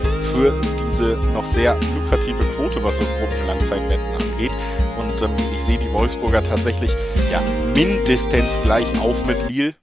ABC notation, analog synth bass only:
X:1
M:4/4
L:1/16
Q:1/4=101
K:Ab
V:1 name="Analog synth bass" clef=bass
A,,,3 C,,6 z E,,4 A,,,2 | B,,,3 D,,4- D,, B,,,6 A,,,2 | B,,,3 D,,6 z F,,4 G,,,2 | A,,,3 A,,,6- A,,, B,,,4 G,,,2 |]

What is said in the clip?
für diese noch sehr lukrative Quote, was so Gruppenlangzeitwetten angeht. Und ähm, ich sehe die Wolfsburger tatsächlich ja mindestens gleich auf mit Lille.